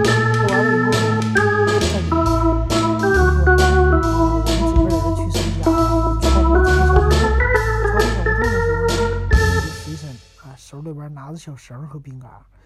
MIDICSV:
0, 0, Header, 1, 4, 480
1, 0, Start_track
1, 0, Tempo, 442478
1, 522, Time_signature, 4, 2, 24, 8
1, 11837, End_track
2, 0, Start_track
2, 0, Title_t, "Tonewheel organ"
2, 0, Program_c, 0, 16
2, 85, Note_on_c, 0, 69, 99
2, 512, Note_off_c, 0, 69, 0
2, 572, Note_on_c, 0, 69, 96
2, 1301, Note_off_c, 0, 69, 0
2, 1467, Note_on_c, 0, 67, 81
2, 1488, Note_on_c, 0, 68, 103
2, 1501, Note_off_c, 0, 67, 0
2, 1933, Note_off_c, 0, 68, 0
2, 2296, Note_on_c, 0, 64, 105
2, 2735, Note_off_c, 0, 64, 0
2, 2951, Note_on_c, 0, 64, 89
2, 3264, Note_off_c, 0, 64, 0
2, 3287, Note_on_c, 0, 67, 93
2, 3431, Note_off_c, 0, 67, 0
2, 3434, Note_on_c, 0, 66, 97
2, 3570, Note_off_c, 0, 66, 0
2, 3762, Note_on_c, 0, 66, 116
2, 4235, Note_off_c, 0, 66, 0
2, 4258, Note_on_c, 0, 64, 98
2, 5627, Note_off_c, 0, 64, 0
2, 6143, Note_on_c, 0, 64, 122
2, 6580, Note_off_c, 0, 64, 0
2, 6782, Note_on_c, 0, 64, 81
2, 7100, Note_off_c, 0, 64, 0
2, 7107, Note_on_c, 0, 66, 104
2, 7550, Note_on_c, 0, 68, 87
2, 7589, Note_off_c, 0, 66, 0
2, 7708, Note_off_c, 0, 68, 0
2, 7708, Note_on_c, 0, 69, 89
2, 8011, Note_off_c, 0, 69, 0
2, 8029, Note_on_c, 0, 71, 96
2, 8183, Note_on_c, 0, 69, 101
2, 8204, Note_off_c, 0, 71, 0
2, 8488, Note_off_c, 0, 69, 0
2, 8507, Note_on_c, 0, 68, 87
2, 8645, Note_on_c, 0, 69, 90
2, 8683, Note_off_c, 0, 68, 0
2, 8797, Note_off_c, 0, 69, 0
2, 8960, Note_on_c, 0, 69, 90
2, 9131, Note_on_c, 0, 70, 79
2, 9132, Note_off_c, 0, 69, 0
2, 9901, Note_off_c, 0, 70, 0
2, 10097, Note_on_c, 0, 69, 79
2, 10404, Note_off_c, 0, 69, 0
2, 11837, End_track
3, 0, Start_track
3, 0, Title_t, "Tonewheel organ"
3, 0, Program_c, 1, 16
3, 46, Note_on_c, 1, 46, 93
3, 510, Note_off_c, 1, 46, 0
3, 533, Note_on_c, 1, 47, 82
3, 994, Note_off_c, 1, 47, 0
3, 1010, Note_on_c, 1, 45, 93
3, 1472, Note_off_c, 1, 45, 0
3, 1488, Note_on_c, 1, 44, 81
3, 1952, Note_off_c, 1, 44, 0
3, 1973, Note_on_c, 1, 40, 86
3, 2431, Note_on_c, 1, 33, 84
3, 2434, Note_off_c, 1, 40, 0
3, 2884, Note_off_c, 1, 33, 0
3, 2924, Note_on_c, 1, 45, 72
3, 3370, Note_off_c, 1, 45, 0
3, 3406, Note_on_c, 1, 38, 81
3, 4322, Note_off_c, 1, 38, 0
3, 4361, Note_on_c, 1, 33, 83
3, 5117, Note_off_c, 1, 33, 0
3, 5159, Note_on_c, 1, 33, 67
3, 5312, Note_off_c, 1, 33, 0
3, 5321, Note_on_c, 1, 30, 76
3, 6240, Note_off_c, 1, 30, 0
3, 6277, Note_on_c, 1, 33, 85
3, 6727, Note_off_c, 1, 33, 0
3, 6744, Note_on_c, 1, 36, 71
3, 7201, Note_off_c, 1, 36, 0
3, 7239, Note_on_c, 1, 38, 80
3, 7839, Note_off_c, 1, 38, 0
3, 7881, Note_on_c, 1, 36, 59
3, 8032, Note_off_c, 1, 36, 0
3, 8038, Note_on_c, 1, 32, 65
3, 8191, Note_off_c, 1, 32, 0
3, 8196, Note_on_c, 1, 33, 78
3, 9117, Note_off_c, 1, 33, 0
3, 9160, Note_on_c, 1, 30, 77
3, 10079, Note_off_c, 1, 30, 0
3, 10110, Note_on_c, 1, 41, 87
3, 10412, Note_off_c, 1, 41, 0
3, 11837, End_track
4, 0, Start_track
4, 0, Title_t, "Drums"
4, 47, Note_on_c, 9, 44, 53
4, 47, Note_on_c, 9, 51, 66
4, 52, Note_on_c, 9, 38, 70
4, 155, Note_off_c, 9, 44, 0
4, 155, Note_off_c, 9, 51, 0
4, 161, Note_off_c, 9, 38, 0
4, 366, Note_on_c, 9, 51, 47
4, 474, Note_off_c, 9, 51, 0
4, 524, Note_on_c, 9, 51, 65
4, 632, Note_off_c, 9, 51, 0
4, 1000, Note_on_c, 9, 44, 62
4, 1000, Note_on_c, 9, 51, 63
4, 1006, Note_on_c, 9, 38, 68
4, 1109, Note_off_c, 9, 44, 0
4, 1109, Note_off_c, 9, 51, 0
4, 1114, Note_off_c, 9, 38, 0
4, 1320, Note_on_c, 9, 51, 48
4, 1429, Note_off_c, 9, 51, 0
4, 1481, Note_on_c, 9, 51, 59
4, 1589, Note_off_c, 9, 51, 0
4, 1808, Note_on_c, 9, 38, 52
4, 1917, Note_off_c, 9, 38, 0
4, 1963, Note_on_c, 9, 44, 52
4, 1963, Note_on_c, 9, 51, 67
4, 1969, Note_on_c, 9, 38, 69
4, 2072, Note_off_c, 9, 44, 0
4, 2072, Note_off_c, 9, 51, 0
4, 2077, Note_off_c, 9, 38, 0
4, 2447, Note_on_c, 9, 46, 45
4, 2556, Note_off_c, 9, 46, 0
4, 2926, Note_on_c, 9, 42, 51
4, 2932, Note_on_c, 9, 38, 69
4, 3035, Note_off_c, 9, 42, 0
4, 3040, Note_off_c, 9, 38, 0
4, 3244, Note_on_c, 9, 46, 40
4, 3353, Note_off_c, 9, 46, 0
4, 3406, Note_on_c, 9, 46, 47
4, 3514, Note_off_c, 9, 46, 0
4, 3882, Note_on_c, 9, 42, 52
4, 3888, Note_on_c, 9, 38, 67
4, 3991, Note_off_c, 9, 42, 0
4, 3996, Note_off_c, 9, 38, 0
4, 4368, Note_on_c, 9, 46, 45
4, 4476, Note_off_c, 9, 46, 0
4, 4840, Note_on_c, 9, 42, 54
4, 4846, Note_on_c, 9, 38, 64
4, 4949, Note_off_c, 9, 42, 0
4, 4954, Note_off_c, 9, 38, 0
4, 5163, Note_on_c, 9, 36, 54
4, 5272, Note_off_c, 9, 36, 0
4, 5314, Note_on_c, 9, 46, 45
4, 5423, Note_off_c, 9, 46, 0
4, 5794, Note_on_c, 9, 42, 52
4, 5799, Note_on_c, 9, 38, 67
4, 5902, Note_off_c, 9, 42, 0
4, 5907, Note_off_c, 9, 38, 0
4, 6107, Note_on_c, 9, 46, 40
4, 6215, Note_off_c, 9, 46, 0
4, 6268, Note_on_c, 9, 46, 46
4, 6376, Note_off_c, 9, 46, 0
4, 6750, Note_on_c, 9, 42, 51
4, 6755, Note_on_c, 9, 38, 65
4, 6858, Note_off_c, 9, 42, 0
4, 6864, Note_off_c, 9, 38, 0
4, 7227, Note_on_c, 9, 46, 45
4, 7233, Note_on_c, 9, 38, 38
4, 7336, Note_off_c, 9, 46, 0
4, 7341, Note_off_c, 9, 38, 0
4, 7553, Note_on_c, 9, 36, 55
4, 7661, Note_off_c, 9, 36, 0
4, 7708, Note_on_c, 9, 42, 53
4, 7713, Note_on_c, 9, 38, 67
4, 7817, Note_off_c, 9, 42, 0
4, 7822, Note_off_c, 9, 38, 0
4, 8196, Note_on_c, 9, 46, 46
4, 8304, Note_off_c, 9, 46, 0
4, 8670, Note_on_c, 9, 42, 52
4, 8676, Note_on_c, 9, 38, 62
4, 8779, Note_off_c, 9, 42, 0
4, 8784, Note_off_c, 9, 38, 0
4, 9152, Note_on_c, 9, 46, 45
4, 9260, Note_off_c, 9, 46, 0
4, 9635, Note_on_c, 9, 42, 49
4, 9641, Note_on_c, 9, 38, 64
4, 9744, Note_off_c, 9, 42, 0
4, 9749, Note_off_c, 9, 38, 0
4, 10118, Note_on_c, 9, 36, 90
4, 10119, Note_on_c, 9, 46, 79
4, 10227, Note_off_c, 9, 36, 0
4, 10228, Note_off_c, 9, 46, 0
4, 11837, End_track
0, 0, End_of_file